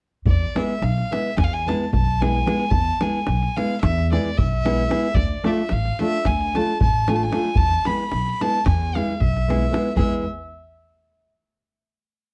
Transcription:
0.25 E2 D5, davul low
0.55 G#3 B3 E4 G#4 E5, davul high
0.69 davul high
0.82 B1 F5, davul high
0.98 davul high
1.11 G#3 B3 E4 G#4 E5, davul high
1.37 E2 G#5, davul high, davul low
1.44 F5
1.53 G#5, davul high
1.67 G#3 B3 E4 G#4 A5, davul high
1.93 B1 A5, davul low
2.21 G#3 B3 E4 G#4 G#5, davul high
2.46 G#3 B3 E4 G#4, davul high
2.59 davul high
2.70 E2 A5, davul low
3.01 G#3 B3 E4 G#4 G#5, davul high
3.26 B1, davul high
3.42 davul high
3.56 G#3 B3 E4 G#4 F5, davul high
3.81 E2 E5, davul high, davul low
3.98 davul high
4.12 G#3 B3 E4 G#4 D5, davul high
4.38 B1 E5, davul low
4.65 G#3 B3 E4 G#4, davul high
4.89 G#3 B3 E4 G#4, davul high
5.03 davul high
5.15 D2 D5, davul low
5.44 A3 D4 F4 A4 E5, davul high
5.58 davul high
5.69 A1 F5, davul high
5.85 davul high
5.99 A3 D4 F4 A4 E5, davul high
6.25 D2 G#5, davul high, davul low
6.41 davul high
6.55 A3 D4 F4 A4 A5, davul high
6.81 A1 A5, davul low
7.07 A3 D4 F4 A4 G#5, davul high
7.15 A5
7.23 G#5
7.31 A3 D4 F4 A4, davul high
7.44 davul high
7.55 E2 A5, davul low
7.71 davul high
7.85 G#3 B3 E4 G#4 B5, davul high
8.11 B1, davul high
8.26 davul high
8.40 G#3 B3 E4 G#4 A5, davul high
8.54 davul high
8.66 E2 G#5, davul high, davul low
8.81 davul high
8.95 G#3 B3 E4 G#4 F5, davul high
9.09 davul high
9.20 B1 E5, davul low
9.36 davul high
9.48 G#3 B3 E4 G#4, davul high
9.71 G#3 B3 E4 G#4, davul high
9.96 E2 G#3 B3 E4 G#4 E5, davul low

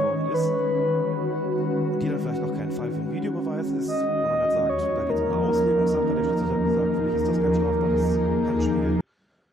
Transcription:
Already playing: D#3 G#3 C#4 C#5
0.34 B4
0.43 F#4
3.87 D#2 D#5
4.16 F3
4.20 D#4
4.68 A#3 C#5
5.10 A#4
6.00 G#4

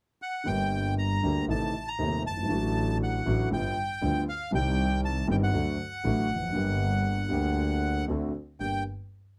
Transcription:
0.22 F#5
0.44 G1 G2 D3 G3 A#3 G5
0.48 G4
0.98 A#5
1.23 D2 D3 G3 A#3 G4
1.48 A1 A2 C3 D#3 A3 D#4 A5
1.88 A#5
1.99 D#1 D#2 C3 D#3 A3 D#4
2.25 G1 A5
2.31 F#1
2.37 G1
2.43 G#1
2.48 A1 A2 D3 F#3 A3
2.52 F#4
3.03 F#5
3.26 A1 A2 D3 F#3 A3 F#4
3.51 G1 G2 D3 G3 B3 F4 G5
4.02 D2 D3 G3 B3 F4
4.29 F5
4.51 C2 C3 D#3 G3 C4 G4 G5
5.05 A5
5.28 G1 G2 D#3 G3 C4 G4 G5
5.43 F#5
5.53 D2 D3 F#3 A3 F#4
6.04 A1 A2 D3 F#3 A3 F#4
6.29 F1
6.36 E2
6.42 F2
6.48 F#2
6.52 G1 G2 D3 G3 A#3 G4
7.29 D2 D3 G3 A#3
7.33 G4
8.08 D2 D3 A3 C4 F#4
8.60 G1 G2 A#3 D4 G4 G5

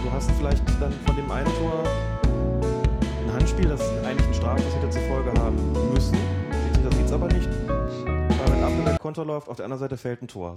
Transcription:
Already playing: A1 F#3 A3 B3 E4 G#4 A4 B4
0.28 C#2 E4, kick, closed hi-hat
0.52 kick
0.67 B3, kick, closed hi-hat
0.90 snare
1.06 A1 A4, kick, closed hi-hat
1.28 closed hi-hat
1.45 E4 B4, snare, closed hi-hat
1.85 A1 A4 C#5, closed hi-hat
2.22 B1 B2 A3 C#4 E4, kick, closed hi-hat
2.27 F#4
2.62 A3 A4, closed hi-hat
2.84 C#2, kick
3.02 E4, snare, closed hi-hat
3.40 A1 C#4, kick, closed hi-hat
3.63 kick
3.80 A3 C#5, closed hi-hat
4.02 snare
4.17 E2 E4 C#5, kick, closed hi-hat
4.56 C#4 B4, snare, closed hi-hat
4.96 B1 E4, closed hi-hat
5.32 D2 D3 A3 C#4 E4, kick
5.36 F#4 A4, closed hi-hat
5.58 closed hi-hat
5.74 A3 B4, closed hi-hat
5.96 F#2, kick
6.13 F#4, snare, closed hi-hat
6.51 D2 C#4 A4, closed hi-hat
6.75 kick
6.90 B1 B2 A3 C#4 D#4, kick, closed hi-hat
6.95 F#4
7.29 F#1 F#4, kick, closed hi-hat
7.51 closed hi-hat
7.68 A1 D#4 C#5
8.07 D#2 F#4 D#5
8.30 snare
8.45 E2 E3 B3 E4 F#4 G#4 B5 D#6, kick, crash, shaker
8.50 G#4
8.67 closed hi-hat, shaker
8.86 E2 B3 E5, closed hi-hat

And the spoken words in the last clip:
Du hast vielleicht dann von dem einen Tor ein Handspiel, das eigentlich einen Strafstoß hätte zur Folge haben müssen. Mhm. Schiedsrichter sieht's aber nicht. Ball wird abgewehrt, Konter läuft, auf der anderen Seite fällt ein Tor.